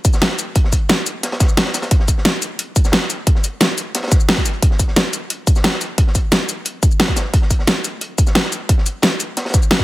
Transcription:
0.05 kick loud
0.05 closed hi-hat medium
0.05 shaker medium
0.13 snare medium
0.13 shaker soft
0.22 snare loud
0.22 closed hi-hat medium
0.29 snare medium
0.38 closed hi-hat medium
0.38 shaker medium
0.55 kick loud
0.55 closed hi-hat medium
0.64 snare soft
0.73 kick medium
0.73 closed hi-hat medium
0.73 shaker medium
0.89 snare loud
0.89 closed hi-hat medium
0.89 closed hi-hat loud
0.89 shaker soft
1.06 closed hi-hat medium
1.06 shaker medium
1.23 snare loud
1.23 closed hi-hat medium
1.32 snare loud
1.32 closed hi-hat medium
1.40 kick loud
1.40 snare loud
1.40 closed hi-hat medium
1.40 shaker medium
1.49 shaker soft
1.57 snare loud
1.57 closed hi-hat medium
1.65 snare loud
1.65 closed hi-hat medium
1.74 snare loud
1.74 closed hi-hat medium
1.74 shaker medium
1.82 snare loud
1.82 closed hi-hat medium
1.82 shaker soft
1.91 kick loud
1.91 closed hi-hat medium
1.91 closed hi-hat loud
2.00 snare medium
2.08 kick medium
2.08 closed hi-hat medium
2.08 shaker medium
2.18 snare soft
2.25 snare loud
2.25 closed hi-hat medium
2.25 closed hi-hat loud
2.42 closed hi-hat medium
2.42 shaker medium
2.59 closed hi-hat loud
2.59 closed hi-hat medium
2.76 kick loud
2.76 closed hi-hat medium
2.76 shaker medium
2.85 snare medium
2.85 shaker soft
2.92 snare loud
2.92 closed hi-hat medium
3.01 snare medium
3.10 closed hi-hat medium
3.10 shaker medium
3.27 kick loud
3.27 closed hi-hat medium
3.27 closed hi-hat loud
3.35 snare soft
3.44 closed hi-hat medium
3.44 shaker medium
3.60 snare loud
3.60 closed hi-hat medium
3.60 closed hi-hat loud
3.78 closed hi-hat medium
3.78 shaker medium
3.95 snare loud
3.95 closed hi-hat loud
3.95 closed hi-hat medium
4.03 snare medium
4.03 closed hi-hat medium
4.08 snare loud
4.08 closed hi-hat medium
4.12 kick loud
4.12 closed hi-hat medium
4.12 shaker medium
4.20 shaker soft
4.28 snare loud
4.28 closed hi-hat loud
4.28 open hi-hat medium
4.37 kick medium
4.37 snare soft
4.46 closed hi-hat medium
4.46 shaker medium
4.53 closed hi-hat soft
4.62 kick loud
4.62 closed hi-hat loud
4.71 snare soft
4.79 kick medium
4.79 closed hi-hat medium
4.79 shaker medium
4.88 snare soft
4.96 snare loud
4.96 closed hi-hat loud
4.96 closed hi-hat medium
5.13 closed hi-hat medium
5.13 shaker medium
5.30 closed hi-hat medium
5.30 closed hi-hat loud
5.47 kick loud
5.47 closed hi-hat medium
5.47 shaker medium
5.56 snare medium
5.56 shaker soft
5.64 snare loud
5.64 closed hi-hat medium
5.73 snare medium
5.81 closed hi-hat medium
5.81 shaker medium
5.98 kick loud
5.98 closed hi-hat medium
6.07 snare soft
6.15 kick medium
6.15 closed hi-hat medium
6.15 shaker medium
6.32 snare loud
6.32 closed hi-hat medium
6.32 shaker soft
6.49 closed hi-hat medium
6.49 shaker medium
6.65 closed hi-hat medium
6.82 kick loud
6.82 closed hi-hat medium
6.82 shaker medium
6.91 shaker soft
7.00 snare loud
7.00 closed hi-hat medium
7.08 kick medium
7.16 snare loud
7.16 closed hi-hat medium
7.16 shaker medium
7.34 kick loud
7.34 closed hi-hat medium
7.42 snare soft
7.50 kick medium
7.50 closed hi-hat medium
7.50 shaker medium
7.59 snare soft
7.67 snare loud
7.67 closed hi-hat medium
7.84 closed hi-hat medium
7.84 shaker medium
8.01 closed hi-hat medium
8.18 kick loud
8.18 closed hi-hat medium
8.18 shaker medium
8.27 snare medium
8.27 shaker soft
8.35 snare loud
8.35 closed hi-hat medium
8.45 snare medium
8.52 closed hi-hat medium
8.52 shaker medium
8.69 kick loud
8.69 closed hi-hat medium
8.78 snare soft
8.86 closed hi-hat medium
8.86 shaker medium
9.02 snare loud
9.02 closed hi-hat medium
9.19 closed hi-hat medium
9.19 shaker medium
9.37 snare loud
9.37 closed hi-hat medium
9.45 snare medium
9.45 closed hi-hat medium
9.49 snare medium
9.49 closed hi-hat medium
9.54 kick loud
9.54 closed hi-hat medium
9.54 shaker medium
9.62 shaker soft
9.71 snare loud
9.71 closed hi-hat medium
9.71 open hi-hat medium
9.79 kick medium
9.79 snare soft

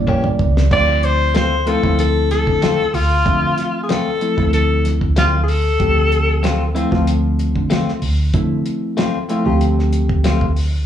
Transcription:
0.00 0.48 G3 loud
0.00 0.48 A#3 medium
0.00 0.48 C#4 medium
0.00 0.49 E4 loud
0.07 0.36 A#1 medium
0.07 0.27 E3 medium
0.07 0.27 A#3 loud
0.07 0.28 C#4 loud
0.07 0.28 G4 loud
0.07 0.23 C#5 medium
0.07 kick medium
0.24 0.68 D5 medium
0.24 mid tom medium
0.39 0.68 C#2 medium
0.39 kick loud
0.57 snare medium
0.71 1.70 D2 loud
0.71 1.50 F3 medium
0.71 0.91 A3 medium
0.71 1.50 A3 medium
0.71 1.50 C4 medium
0.71 0.91 C4 medium
0.71 1.50 E4 medium
0.71 0.92 F4 medium
0.71 1.06 D5 loud
0.71 kick loud
0.71 crash loud
1.03 1.36 C5 loud
1.03 closed hi-hat medium
1.34 1.54 A3 medium
1.34 1.55 C4 medium
1.34 1.55 F4 medium
1.34 1.69 C5 medium
1.34 snare loud
1.34 closed hi-hat medium
1.66 1.80 F3 medium
1.66 1.83 A3 soft
1.66 1.80 A3 medium
1.66 1.80 C4 medium
1.66 1.84 C4 medium
1.66 1.81 E4 medium
1.66 1.82 F4 medium
1.66 1.99 A4 medium
1.66 closed hi-hat medium
1.83 2.40 D2 medium
1.83 2.86 F3 medium
1.83 2.87 A3 medium
1.83 2.87 C4 medium
1.83 2.03 C4 soft
1.83 2.87 E4 medium
1.83 2.02 F4 medium
1.83 kick medium
1.99 2.28 A4 medium
1.99 closed hi-hat medium
2.31 2.96 A4 medium
2.31 snare soft
2.31 closed hi-hat medium
2.47 2.75 D3 medium
2.47 kick medium
2.62 2.82 A3 medium
2.62 2.82 C4 medium
2.62 2.83 F4 medium
2.62 snare loud
2.62 closed hi-hat medium
2.79 muted fingered electric bass stroke soft
2.94 3.22 D2 medium
2.94 3.82 F4 loud
2.94 open hi-hat medium
3.26 3.54 D3 loud
3.26 4.04 F3 medium
3.26 4.04 A3 medium
3.26 4.04 C4 medium
3.26 4.05 E5 medium
3.26 kick loud
3.26 closed hi-hat medium
3.58 snare soft
3.58 closed hi-hat medium
3.83 3.92 G#4 medium
3.89 4.09 A3 medium
3.89 4.09 C4 medium
3.89 4.10 F4 medium
3.89 4.53 A4 medium
3.89 snare loud
3.89 closed hi-hat medium
4.21 4.34 F3 medium
4.21 4.35 A3 medium
4.21 4.35 C4 medium
4.21 4.35 E4 medium
4.21 closed hi-hat medium
4.37 4.94 D2 medium
4.37 5.41 F3 medium
4.37 5.41 A3 medium
4.37 5.41 C4 medium
4.37 5.41 E4 medium
4.37 kick medium
4.53 4.88 A4 medium
4.53 closed hi-hat medium
4.85 snare soft
4.85 closed hi-hat medium
5.01 5.71 D2 loud
5.01 kick medium
5.16 5.36 A3 medium
5.16 5.36 C4 medium
5.16 5.40 F4 medium
5.16 5.37 F4 medium
5.16 snare loud
5.16 closed hi-hat medium
5.43 5.51 G#4 medium
5.48 6.76 A4 medium
5.48 open hi-hat medium
5.80 6.79 D2 medium
5.80 6.58 F3 medium
5.80 6.58 A3 medium
5.80 6.59 C4 medium
5.80 6.59 G4 medium
5.80 kick loud
5.80 closed hi-hat medium
6.12 closed hi-hat medium
6.43 6.63 A3 medium
6.43 6.63 C4 loud
6.43 6.64 F4 loud
6.43 snare loud
6.43 closed hi-hat medium
6.75 6.89 F3 medium
6.75 6.92 A3 medium
6.75 6.89 A3 medium
6.75 6.89 C4 medium
6.75 6.92 C4 medium
6.75 6.89 E4 loud
6.75 6.90 F4 medium
6.75 closed hi-hat medium
6.91 7.48 D2 medium
6.91 7.95 F3 medium
6.91 7.95 A3 medium
6.91 7.96 C4 medium
6.91 7.11 C4 soft
6.91 7.10 F4 medium
6.91 7.96 F4 medium
6.91 kick medium
6.91 snare soft
7.07 closed hi-hat medium
7.39 closed hi-hat medium
7.55 7.84 D3 medium
7.55 kick medium
7.70 7.90 A3 medium
7.70 7.90 C4 medium
7.70 7.91 F4 medium
7.70 snare loud
7.70 closed hi-hat medium
7.87 muted fingered electric bass stroke soft
7.87 snare soft
8.02 8.30 D2 medium
8.02 open hi-hat medium
8.34 8.62 D3 loud
8.34 9.13 F3 medium
8.34 9.13 A3 medium
8.34 9.13 C4 medium
8.34 9.13 E4 medium
8.34 kick loud
8.34 closed hi-hat medium
8.66 closed hi-hat medium
8.97 9.17 A3 medium
8.97 9.18 C4 loud
8.97 9.18 F4 medium
8.97 snare loud
8.97 closed hi-hat medium
9.29 9.43 F3 medium
9.29 9.46 A3 medium
9.29 9.43 A3 medium
9.29 9.43 C4 medium
9.29 9.47 C4 medium
9.29 9.43 E4 medium
9.29 9.44 F4 medium
9.29 closed hi-hat medium
9.46 10.02 D2 medium
9.46 10.50 F3 medium
9.46 10.50 A3 medium
9.46 10.50 C4 medium
9.46 9.66 C4 soft
9.46 9.64 F4 medium
9.46 10.50 G4 medium
9.61 closed hi-hat medium
9.79 snare soft
9.93 closed hi-hat medium
10.09 10.79 D2 medium
10.09 kick medium
10.24 10.44 A3 medium
10.24 10.45 C4 medium
10.24 10.45 F4 medium
10.24 snare loud
10.24 closed hi-hat medium
10.41 kick medium
10.56 open hi-hat medium

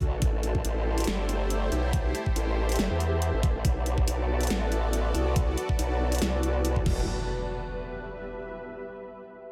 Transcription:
0.00 0.20 D2 medium
0.00 0.18 D3 medium
0.00 0.18 D4 medium
0.00 0.18 F#4 medium
0.00 0.22 F#4 medium
0.00 0.18 A4 medium
0.00 0.76 A4 medium
0.00 1.60 D5 medium
0.00 6.86 A5 medium
0.00 kick loud
0.00 closed hi-hat medium
0.22 0.63 A1 medium
0.22 3.61 A3 medium
0.22 3.61 E4 medium
0.22 3.61 G4 medium
0.22 3.65 G4 medium
0.22 3.61 C5 medium
0.22 kick loud
0.22 closed hi-hat medium
0.34 3.65 C5 medium
0.43 closed hi-hat soft
0.55 kick medium
0.65 1.06 A1 medium
0.65 closed hi-hat medium
0.98 closed hi-hat soft
1.00 closed hi-hat medium
1.04 1.70 G1 loud
1.04 5.00 E5 medium
1.04 snare loud
1.04 closed hi-hat medium
1.29 closed hi-hat soft
1.50 closed hi-hat medium
1.72 2.13 B1 medium
1.72 closed hi-hat soft
1.93 kick loud
1.93 closed hi-hat medium
2.15 closed hi-hat soft
2.26 kick medium
2.36 2.77 A1 medium
2.36 closed hi-hat medium
2.69 closed hi-hat soft
2.72 closed hi-hat medium
2.76 snare loud
2.76 closed hi-hat medium
2.79 2.89 G1 medium
2.79 closed hi-hat medium
2.90 3.32 E2 loud
3.00 closed hi-hat soft
3.22 closed hi-hat medium
3.33 3.53 A1 loud
3.43 kick loud
3.43 closed hi-hat medium
3.55 3.63 A1 medium
3.65 4.06 B1 loud
3.65 6.83 B3 medium
3.65 6.83 F#4 medium
3.65 6.86 F#4 medium
3.65 6.83 A4 medium
3.65 6.83 D5 medium
3.65 kick loud
3.65 closed hi-hat medium
3.81 6.86 D5 medium
3.86 closed hi-hat medium
3.98 kick medium
4.07 4.49 B1 medium
4.07 closed hi-hat medium
4.18 6.86 B4 medium
4.41 closed hi-hat soft
4.43 closed hi-hat medium
4.47 5.13 A1 loud
4.47 snare loud
4.47 closed hi-hat medium
4.50 closed hi-hat medium
4.72 closed hi-hat soft
4.93 closed hi-hat medium
5.15 5.56 C2 medium
5.15 closed hi-hat medium
5.36 kick loud
5.36 closed hi-hat medium
5.58 closed hi-hat medium
5.69 kick medium
5.79 6.20 B1 medium
5.79 closed hi-hat medium
6.12 closed hi-hat soft
6.15 closed hi-hat medium
6.18 snare loud
6.18 closed hi-hat medium
6.22 6.86 C2 medium
6.22 closed hi-hat medium
6.43 closed hi-hat medium
6.65 closed hi-hat medium
6.76 kick medium
6.86 7.06 E1 loud
6.86 8.53 G4 medium
6.86 kick loud
6.86 crash medium
6.86 impact medium
6.93 8.53 B4 medium
7.21 8.75 E5 medium
7.27 8.75 B5 medium

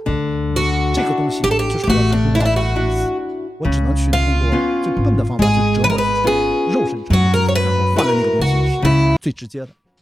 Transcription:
0.06 0.95 D2 medium
0.06 0.94 D3 medium
0.56 1.40 F#4 medium
0.97 1.69 D4 soft
0.97 1.69 E4 soft
0.97 1.69 F#5 soft
1.43 1.72 A1 medium
1.43 1.50 G4 medium
1.51 1.57 A4 medium
1.59 1.82 G4 medium
1.84 2.73 A3 medium
1.84 1.88 G4 medium
1.88 3.02 A1 medium
1.88 2.11 F#4 medium
2.12 2.34 D4 medium
2.35 2.39 E4 medium
2.40 2.44 D4 medium
2.46 2.55 E4 medium
2.56 3.17 F#4 medium
2.75 3.46 D4 soft
2.75 3.46 E4 soft
2.75 3.46 F#4 medium
3.65 4.50 C#2 medium
3.65 4.50 C#3 medium
4.13 5.42 F4 medium
4.52 5.21 B3 soft
4.52 5.21 C#4 soft
4.52 5.21 F4 medium
4.97 5.24 G#1 medium
5.39 6.50 G#1 medium
5.39 6.21 G#3 medium
5.39 5.84 G#4 medium
5.84 5.86 B4 medium
5.90 5.95 A#4 medium
5.98 6.24 B4 medium
6.24 6.92 B3 soft
6.24 6.93 C#4 soft
6.24 6.93 F4 soft
6.24 6.86 G#4 medium
7.10 7.94 F#2 medium
7.10 7.94 F#3 medium
7.10 7.32 F#4 medium
7.34 7.48 A#4 medium
7.49 7.54 C#5 medium
7.55 7.94 B4 loud
7.96 8.66 E4 soft
7.96 8.65 F#4 soft
7.96 8.66 A#4 medium
7.96 8.41 A#4 medium
8.39 8.68 C#2 medium
8.39 8.84 F#4 medium
8.82 9.17 C#2 medium
8.82 9.17 C#3 medium
8.82 9.17 E4 medium

